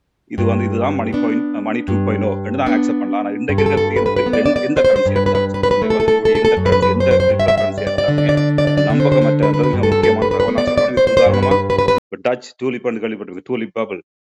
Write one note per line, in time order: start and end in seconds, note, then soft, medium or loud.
0.38 1.11 G2 soft
1.13 2.23 B3 soft
1.13 2.23 D4 soft
1.88 2.64 G2 medium
2.66 3.44 B3 soft
2.66 3.44 D4 medium
3.49 4.26 G2 soft
3.58 3.65 A4 medium
3.66 3.76 A4 medium
3.77 3.88 A4 medium
3.96 4.05 B4 soft
4.06 4.15 B4 soft
4.16 4.27 B4 medium
4.26 5.01 B3 soft
4.33 4.44 D5 medium
4.46 4.55 D5 medium
4.56 4.66 D5 medium
4.77 4.83 C5 medium
4.85 4.95 C5 medium
4.96 5.06 C5 medium
5.06 5.78 G2 soft
5.16 5.25 B4 medium
5.26 5.34 B4 medium
5.35 5.44 B4 medium
5.54 5.62 B4 medium
5.63 5.70 B4 medium
5.71 5.80 B4 medium
5.82 6.50 A3 soft
5.90 5.99 A4 medium
6.00 6.07 A4 medium
6.08 6.17 A4 medium
6.25 6.34 A4 medium
6.35 6.43 A4 medium
6.45 6.54 A4 medium
6.57 7.28 F#2 medium
6.66 6.71 B4 medium
6.72 6.81 B4 medium
6.82 6.91 B4 medium
7.00 7.10 C5 medium
7.11 7.19 C5 medium
7.20 7.29 C5 medium
7.30 8.07 G2 medium
7.40 7.47 E5 medium
7.48 7.56 E5 medium
7.58 7.68 E5 medium
7.78 7.86 D5 soft
7.87 7.97 D5 medium
7.98 8.08 D5 medium
8.08 8.87 D3 soft
8.18 8.28 D5 medium
8.29 8.36 D5 medium
8.37 8.48 D5 medium
8.58 8.66 D5 medium
8.67 8.76 D5 medium
8.77 8.89 D5 medium
8.90 9.70 D3 soft
9.00 9.11 C5 medium
9.12 9.20 C5 medium
9.22 9.32 C5 medium
9.43 9.52 B4 soft
9.54 9.62 B4 medium
9.63 9.73 B4 medium
9.73 10.46 G2 soft
9.83 9.90 A4 medium
9.92 10.01 A4 medium
10.03 10.12 A4 medium
10.22 10.30 B4 soft
10.31 10.38 B4 medium
10.40 10.48 B4 medium
10.48 11.19 B3 soft
10.58 10.66 D5 medium
10.67 10.76 D5 medium
10.78 10.86 D5 medium
10.97 11.05 C5 medium
11.07 11.15 C5 medium
11.17 11.24 C5 medium
11.26 11.95 G2 medium
11.34 11.41 B4 medium
11.43 11.50 B4 medium
11.51 11.60 B4 medium
11.70 11.77 B4 medium
11.79 11.87 B4 medium
11.88 11.96 B4 medium